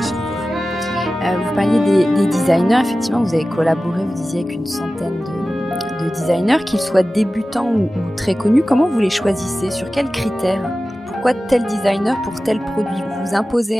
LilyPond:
<<
  \new Staff \with { instrumentName = "Viola" } { \time 3/4 \key f \minor \tempo 4 = 120 bes'8 c''4. bes'8 aes'8 | g'8 f'8 g'8 f'8 d'8 c'8 | d'2~ d'8 r8 | aes'8 f'8 g'8 aes'4. |
bes'8 aes'8 g'8 f'8 ees'8 des'8 | c'8 ees'8 f'8 ees'8 aes'4 | g'4 f'8 ees'8 g'4 | f'4 bes'4 aes'8 g'8 |
f'8 des'2~ des'8 | }
  \new Staff \with { instrumentName = "Felt piano" } { \time 3/4 \key f \minor << { r2. | r2. | r2. | r8 bes'4 c''8 f''4 |
ees''4 des''4 aes'4 | r8 bes'4 c''8 f''4 | ees''4 des''4 bes'8 des''8 | f''4 g''2 |
bes''4 aes''8 g''8 f''4 | } \\ { \tuplet 3/2 { <ees, bes,>8 ees'8 g8 ees'8 g8 bes,8 ees'8 g8 bes,8 } | \tuplet 3/2 { bes,,8 d'8 aes8 d'8 aes8 f,8 d'8 aes8 f,8 } | \tuplet 3/2 { bes,,8 d'8 aes8 d'8 aes8 f,8 d'8 aes8 f,8 } | \tuplet 3/2 { f,8 c8 g'8 c''8 aes8 c''8 bes'8 c''8 g'8 } |
\tuplet 3/2 { f,8 f8 aes'8~ aes'8 aes8 des''8 c''8 des''8 aes'8 } | \tuplet 3/2 { aes,8 ees8 aes'8 c''8 aes8 c''8 bes'8 c''8 aes'8 } | \tuplet 3/2 { ees,8 bes,8 f'8 ees''8 bes8 ees''8 des''8 ees''8 f'8 } | \tuplet 3/2 { f,8 c8 f'8 c''8 aes8 c''8 bes'8 c''8 f'8 } |
\tuplet 3/2 { f,8 f8 ees'8 des''8 aes8 des''8 c''8 des''8 ees'8 } | } >> }
  \new Staff \with { instrumentName = "Cello" } { \clef bass \time 3/4 \key f \minor ees'4 f'4 ees'4 | d'4. c'8 bes4 | f2~ f8 r8 | aes4 g8 f4.~ |
f2 aes8 des'8 | c'4 bes8 aes8 aes4 | bes4 bes2 | aes4 g4 f4 |
ees8 des8 f4 aes4 | }
>>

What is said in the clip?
ce niveau-là. Euh, vous parliez des, designers, effectivement, vous avez collaboré, vous disiez, avec une centaine de, designers, qu'ils soient débutants ou, très connus. Comment vous les choisissez? Sur quels critères? Pourquoi tel designer pour tel produit? Vous imposez